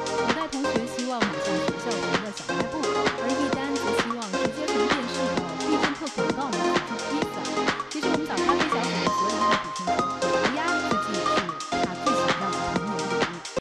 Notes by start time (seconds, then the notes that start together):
Already playing: F1 D#4 G4 A#4
0.06 open hi-hat, ride, shaker
0.18 F1 D#4 G4 A#4, closed hi-hat, shaker
0.29 kick, clap, closed hi-hat, shaker
0.41 closed hi-hat, high woodblock, shaker
0.53 open hi-hat, ride, shaker
0.64 F1 D#4 G4 C5, open hi-hat, shaker
0.76 kick, closed hi-hat, shaker
0.87 closed hi-hat, shaker
0.99 open hi-hat, ride, shaker
1.10 closed hi-hat, shaker
1.22 F1 D#4 G4 A#4, kick, clap, closed hi-hat, shaker
1.33 F1 D#4 G4 C#5, closed hi-hat, shaker
1.45 open hi-hat, ride, shaker
1.56 closed hi-hat, shaker
1.68 F1 C#4 F4 A#4, kick, closed hi-hat, shaker
1.80 closed hi-hat, shaker
1.91 open hi-hat, ride, shaker
2.03 F1 C#4 F4 A#4, closed hi-hat, shaker
2.14 kick, clap, closed hi-hat, shaker
2.26 open hi-hat, shaker
2.37 open hi-hat, ride, shaker
2.49 F1 C#4 F4 C5, closed hi-hat, shaker
2.60 kick, closed hi-hat, shaker
2.72 closed hi-hat, shaker
2.83 F1 C#4 F4 G#4, open hi-hat, ride, shaker
2.95 F1 C#4 F4 G#4, closed hi-hat, shaker
3.06 kick, clap, closed hi-hat, shaker
3.18 F1 C#4 F4 C5, closed hi-hat, shaker
3.30 open hi-hat, ride, shaker
3.41 closed hi-hat, shaker
3.52 F1 C#4 F4 A#4, kick, closed hi-hat, shaker
3.64 closed hi-hat, shaker
3.76 open hi-hat, ride, shaker
3.87 F1 C#4 F4 A#4, closed hi-hat, shaker
3.99 kick, clap, closed hi-hat, shaker
4.10 closed hi-hat, high woodblock, shaker
4.22 open hi-hat, ride, shaker
4.33 F1 C#4 F4 C5, open hi-hat, shaker
4.45 kick, closed hi-hat, shaker
4.57 closed hi-hat, shaker
4.68 F1 C#4 F4 G#4, open hi-hat, ride, shaker
4.79 F1 C#4 F4 G#4, closed hi-hat, shaker
4.91 kick, clap, closed hi-hat, shaker
5.02 F2 C#4 F4 C5, closed hi-hat, shaker
5.14 open hi-hat, ride, shaker
5.26 closed hi-hat, shaker
5.37 F1 C4 D#4 G#4, kick, closed hi-hat, shaker
5.49 closed hi-hat, shaker
5.60 open hi-hat, ride, shaker
5.72 F1 C4 D#4 G#4, closed hi-hat, shaker
5.83 kick, clap, closed hi-hat, shaker
5.95 open hi-hat, shaker
6.07 open hi-hat, ride, shaker
6.18 F1 C4 D#4 A#4, closed hi-hat, shaker
6.30 kick, closed hi-hat, shaker
6.41 closed hi-hat, shaker
6.53 F1 C4 D#4 F4, open hi-hat, ride, shaker
6.64 F1 C4 D#4 F4, closed hi-hat, shaker
6.76 kick, clap, closed hi-hat, shaker
6.87 F1 C4 D#4 A#4, closed hi-hat, shaker
6.99 open hi-hat, ride, shaker
7.10 closed hi-hat, shaker
7.22 F1 C4 D#4 G#4, kick, closed hi-hat, shaker
7.34 closed hi-hat, shaker
7.45 open hi-hat, ride, shaker
7.56 F1 C4 D#4 G#4, closed hi-hat, shaker
7.68 kick, clap, closed hi-hat, shaker
7.80 closed hi-hat, high woodblock, shaker
7.91 open hi-hat, ride, shaker
8.03 F1 C4 D#4 A#4, open hi-hat, shaker
8.14 kick, closed hi-hat, reverse cymbal, shaker
8.26 closed hi-hat, shaker
8.37 F1 C4 D#4 F4, open hi-hat, ride, shaker
8.49 F1 C4 D#4 F4, closed hi-hat, high woodblock, shaker
8.60 kick, clap, closed hi-hat, shaker
8.72 F2 C4 D#4 A#4, closed hi-hat, high woodblock, shaker
8.83 open hi-hat, ride, shaker
8.95 closed hi-hat, shaker
9.06 F1 D#4 G#4 D#5 C6, kick, closed hi-hat, crash, shaker
9.18 C6, closed hi-hat, shaker
9.30 open hi-hat, ride, shaker
9.41 F1 C4 D#4 F4 G#4 D#5 C6, closed hi-hat, shaker
9.52 C6, kick, clap, closed hi-hat, shaker
9.64 open hi-hat, shaker
9.76 open hi-hat, ride, shaker
9.87 F1 C4 D#4 F4 G#4 F5, closed hi-hat, shaker
9.99 D#6, kick, closed hi-hat, shaker
10.10 closed hi-hat, shaker
10.22 F1 C4 D#4 F4 G#4 C5, open hi-hat, ride, shaker
10.33 F1 C4 D#4 F4 G#4 C5, closed hi-hat, shaker
10.45 kick, clap, closed hi-hat, shaker
10.56 F1 C4 D#4 F4 G#4 F5, closed hi-hat, shaker
10.68 F6, open hi-hat, ride, shaker
10.80 closed hi-hat, shaker
10.91 F1 C4 D#4 D#5 D#6, kick, closed hi-hat, shaker
11.03 closed hi-hat, shaker
11.14 open hi-hat, ride, shaker
11.26 F1 C4 D#4 F4 G#4 D#5 D#6, closed hi-hat, shaker
11.37 kick, clap, closed hi-hat, shaker
11.49 closed hi-hat, high woodblock, shaker
11.60 open hi-hat, ride, shaker
11.72 F1 C4 D#4 F4 G#4 F5, open hi-hat, shaker
11.83 kick, closed hi-hat, shaker
11.95 closed hi-hat, shaker
12.06 F1 C4 D#4 F4 G#4 C5 D#6, open hi-hat, ride, shaker
12.18 F1 C4 D#4 F4 G#4 C5, closed hi-hat, shaker
12.29 kick, clap, closed hi-hat, shaker
12.41 F1 C4 D#4 F4 G#4 F5, closed hi-hat, shaker
12.53 open hi-hat, ride, shaker
12.64 closed hi-hat, shaker
12.76 F1 A#4, kick, closed hi-hat, shaker
12.87 closed hi-hat, shaker
12.99 open hi-hat, ride, shaker
13.10 F1 D#4 G4 A#4, closed hi-hat, shaker
13.22 kick, clap, closed hi-hat, shaker
13.33 open hi-hat, shaker
13.45 open hi-hat, ride, shaker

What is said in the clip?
某代同学希望买下学校旁的小卖部，而一丹则希望直接从电视的必胜客广告里取出披萨。其实我们早咖啡小组的泽林还补充说，可达鸭最近是他最想要的童年礼物。